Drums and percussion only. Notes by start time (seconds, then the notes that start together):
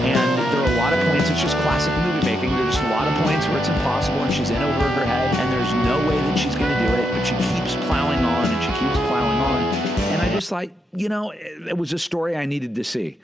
0.15 snare, crash
0.41 crash
0.54 snare
0.67 kick, crash
0.93 crash
1.19 snare, crash
1.33 snare
1.45 crash
1.71 kick, open hi-hat
1.97 kick
2.22 snare, open hi-hat
2.48 kick
2.74 kick, open hi-hat
3.25 snare, open hi-hat
3.76 kick, open hi-hat
4.03 kick
4.29 snare, open hi-hat
4.55 kick
4.80 kick, open hi-hat
5.32 snare, open hi-hat
5.84 kick, open hi-hat
6.10 kick
6.35 snare, open hi-hat
6.62 kick
6.88 kick, open hi-hat
7.39 snare, open hi-hat
7.91 kick, open hi-hat
8.17 kick
8.43 snare, open hi-hat
8.69 kick
8.95 kick, open hi-hat
9.46 kick
9.71 snare
9.85 snare
9.97 kick, crash
10.23 kick